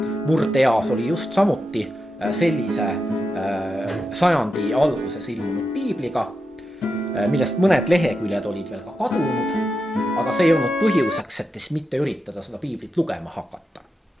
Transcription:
Already playing: nylon-string guitar A3 C#4 E4 F#4 G#4
0.38 nylon-string guitar A3 C#4 E4 F#4 G#4
0.80 nylon-string guitar A3 C#4 E4 F#4
0.84 nylon-string guitar G#4
2.24 nylon-string guitar A3 C#4 E4 F#4 G#4
2.67 nylon-string guitar A3 C#4 E4 F#4 G#4
3.09 nylon-string guitar A3 C#4 E4 F#4 G#4
4.53 nylon-string guitar B3 D4 E4 F#4 G#4
4.95 nylon-string guitar B3 D4 E4 F#4 G#4
5.37 nylon-string guitar B3 D4 E4 F#4
5.42 nylon-string guitar G#4
6.81 nylon-string guitar A3 C4 E4 F4 G4
7.25 nylon-string guitar A3 C4 E4 F4 G4
7.66 nylon-string guitar A3 C4 E4 F4
7.71 nylon-string guitar G4
9.10 nylon-string guitar A3 C#4 E4 F#4 G#5, soprano saxophone A4
9.53 nylon-string guitar A3 C#4 E4 F#4 G#4
9.95 nylon-string guitar A3 C#4 E4 F#4 G#4, soprano saxophone B4
10.25 soprano saxophone C#5
11.12 soprano saxophone D5

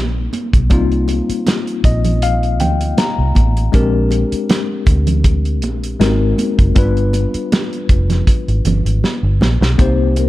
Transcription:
Already playing: fingered electric bass A#1, tine electric piano G3 A#3 C4 D#4 A#4
0.33 closed hi-hat, high conga
0.53 fingered electric bass B1, kick, closed hi-hat
0.70 fingered electric bass C2, tine electric piano G3 A#3 C4 D#4 F4, kick, closed hi-hat, muted conga
0.92 closed hi-hat
1.08 closed hi-hat, muted conga
1.29 muted fingered electric bass stroke, closed hi-hat
1.47 snare, closed hi-hat, high conga
1.67 closed hi-hat
1.84 fingered electric bass A#1, tine electric piano D#5, kick, closed hi-hat
2.04 closed hi-hat, low conga
2.22 tine electric piano F5, closed hi-hat
2.43 closed hi-hat
2.60 fingered electric bass D2, tine electric piano G5, closed hi-hat, muted conga, low conga
2.81 closed hi-hat
2.97 tine electric piano A#5, snare, closed hi-hat, high conga
3.18 fingered electric bass C2
3.35 fingered electric bass A1, kick, closed hi-hat, high conga
3.57 closed hi-hat
3.72 fingered electric bass A#1, tine electric piano G#3 C4 D4 G4 A#4, kick, closed hi-hat, muted conga
4.11 closed hi-hat, muted conga
4.32 muted fingered electric bass stroke, closed hi-hat
4.49 snare, closed hi-hat, high conga
4.86 fingered electric bass D2, kick, closed hi-hat, muted conga
5.07 closed hi-hat, low conga
5.24 kick, closed hi-hat
5.45 closed hi-hat
5.62 fingered electric bass A#1, closed hi-hat, muted conga
5.84 closed hi-hat
6.00 fingered electric bass G#1, tine electric piano G#3 C4 D#4 F#4 A#4, snare, closed hi-hat, high conga
6.38 closed hi-hat, high conga
6.59 fingered electric bass F#1, kick, closed hi-hat
6.75 fingered electric bass G1, tine electric piano G3 B3 D4 F4 B4, vibraphone B4, kick, closed hi-hat, muted conga
6.97 closed hi-hat
7.13 closed hi-hat, muted conga
7.34 muted fingered electric bass stroke, closed hi-hat
7.52 snare, closed hi-hat, high conga
7.73 closed hi-hat
7.89 fingered electric bass F1, kick, closed hi-hat
8.10 snare, closed hi-hat, low conga
8.27 kick, closed hi-hat
8.48 fingered electric bass G#1, closed hi-hat
8.65 fingered electric bass G1, closed hi-hat, muted conga, low conga
8.85 fingered electric bass G#1, closed hi-hat
9.04 snare, high conga
9.23 fingered electric bass G1
9.41 fingered electric bass A#1, snare, high conga
9.61 fingered electric bass B1, snare
9.78 tine electric piano A#3 C4 D#4 G4 C5, kick, closed hi-hat, muted conga
10.16 vibraphone A#4, closed hi-hat, muted conga

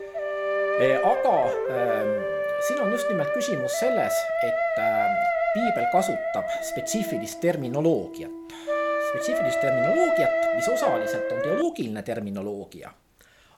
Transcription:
Already playing: glass harmonica G4
0.14 native american-style wooden flute E5
0.19 native american-style wooden flute D5
1.14 native american-style wooden flute C5
1.30 native american-style wooden flute D5
1.34 native american-style wooden flute D5 E5
1.43 native american-style wooden flute C5
1.53 native american-style wooden flute A4
1.65 native american-style wooden flute C5
1.71 native american-style wooden flute C5
1.76 native american-style wooden flute D5
1.87 native american-style wooden flute D5
2.02 native american-style wooden flute C5
2.18 native american-style wooden flute D5
3.74 native american-style wooden flute E5
4.97 native american-style wooden flute F5
5.30 native american-style wooden flute E5
5.66 native american-style wooden flute F5
6.00 native american-style wooden flute E5
6.50 glass harmonica E4
8.67 native american-style wooden flute D5
9.21 native american-style wooden flute E5
10.87 native american-style wooden flute C5
11.31 native american-style wooden flute D5

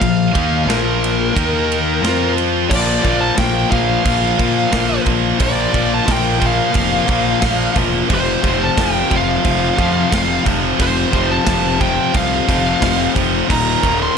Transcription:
0.00 picked electric bass A#1, distorted electric guitar A#2 F3, lead electric guitar F5, kick, ride
0.33 picked electric bass D#2, distorted electric guitar D#3 A#3 D#4, kick, ride
0.66 picked electric bass A#1, distorted electric guitar A#2 F3 A#3, lead electric guitar A#4
0.70 snare, ride
1.04 ride
1.34 picked electric bass D#2, distorted electric guitar D#3 A#3 D#4, kick, ride
1.72 ride
2.02 picked electric bass F2, distorted electric guitar F3 C4 F4, snare, ride
2.38 ride
2.69 picked electric bass A#1, distorted electric guitar A#2 F3 A#3, lead electric guitar D5, kick, crash
3.02 picked electric bass A#1, distorted electric guitar A#2 F3 A#3, kick, crash
3.21 lead electric guitar A5
3.35 picked electric bass A#1, distorted electric guitar A#2 F3 A#3, lead electric guitar G5, kick, snare, crash
3.69 picked electric bass A#1, distorted electric guitar A#2 F3 A#3, lead electric guitar F5, kick, crash
4.03 picked electric bass A#1, distorted electric guitar A#2 F3 A#3, kick, crash
4.38 distorted electric guitar A#2 F3 A#3, picked electric bass A#2, kick, crash
4.71 picked electric bass A#1, distorted electric guitar A#2 F3 A#3, kick, snare, crash
5.04 picked electric bass A#1, distorted electric guitar A#2 F3 A#3, kick, crash
5.39 picked electric bass A#1, distorted electric guitar A#2 F3 A#3, lead electric guitar D5, kick, crash
5.73 picked electric bass A#1, distorted electric guitar A#2 F3 A#3, kick, crash
5.94 lead electric guitar A5
6.05 picked electric bass A#1, distorted electric guitar A#2 F3 A#3, kick, snare, crash
6.12 lead electric guitar G5
6.39 distorted electric guitar A#2 F3 A#3, kick, crash
6.46 lead electric guitar F5
6.71 picked electric bass F1, distorted electric guitar A#2 F3 A#3, crash
6.75 kick
7.06 picked electric bass A#1, distorted electric guitar A#2 F3 A#3, kick, crash
7.40 picked electric bass A#1, distorted electric guitar A#2 F3 A#3, kick, snare, crash
7.75 picked electric bass E1, distorted electric guitar A#2 F3 A#3, kick, crash
8.09 picked electric bass F1, distorted electric guitar F2 C3 F3, kick, crash
8.14 lead electric guitar C5
8.42 picked electric bass F1, distorted electric guitar F2 C3 F3, kick, crash
8.64 lead electric guitar A5
8.77 picked electric bass F1, distorted electric guitar F2 C3 F3, kick, snare, crash
8.82 lead electric guitar G5
9.11 picked electric bass F1, distorted electric guitar F2 C3 F3, kick, crash
9.16 lead electric guitar F5
9.43 picked electric bass F1, distorted electric guitar F2 C3 F3, kick, crash
9.77 distorted electric guitar F2 C3 F3, picked electric bass F2, kick, crash
10.11 picked electric bass F1, distorted electric guitar F2 C3 F3, kick, snare, crash
10.45 picked electric bass F1, distorted electric guitar F2 C3 F3, kick, crash
10.78 picked electric bass F1, distorted electric guitar F2 C3 F3, lead electric guitar C5, kick, crash
11.11 picked electric bass F1, distorted electric guitar F2 C3 F3, kick, crash
11.31 lead electric guitar A5
11.44 picked electric bass F1, distorted electric guitar F2 C3 F3, kick, snare, crash
11.79 distorted electric guitar F2 C3 F3, lead electric guitar G5, kick, crash
12.13 picked electric bass C2, distorted electric guitar F2 C3 F3, lead electric guitar F5, kick, crash
12.47 picked electric bass F1, distorted electric guitar F2 C3 F3, kick, crash
12.80 picked electric bass F1, distorted electric guitar F2 C3 F3, kick, snare, crash
13.15 picked electric bass F1, distorted electric guitar F2 C3 F3, kick, crash
13.48 picked electric bass D#1, distorted electric guitar D#2 A#2 D#3, lead electric guitar A#5, kick, crash
13.82 picked electric bass D#1, distorted electric guitar D#2 A#2 D#3, kick, crash
14.03 lead electric guitar C6

